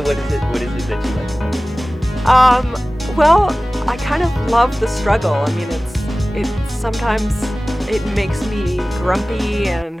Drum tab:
HH |x-x-x-x-x-x-xxx-|x-x-x-x-x-x-x-x-|x-x-x-x-x-x-xxx-|x-x-x-x-x-x-x-xx|
SD |-o--o-o-o---o-o-|-o--o-------o-oo|-o--o-o-----o-o-|-o--o-------o-oo|
BD |--oo-----o------|o-o--o-----o----|--oo-----o------|o-o--o-----o----|

HH |x-x-x-x-x-x-xxx-|
SD |-o--o--o--o-o-o-|
BD |--oo--o---------|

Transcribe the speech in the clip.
what is it what is it that you like about it then? um, well, I kind of love the struggle. I mean, it's it sometimes it makes me grumpy and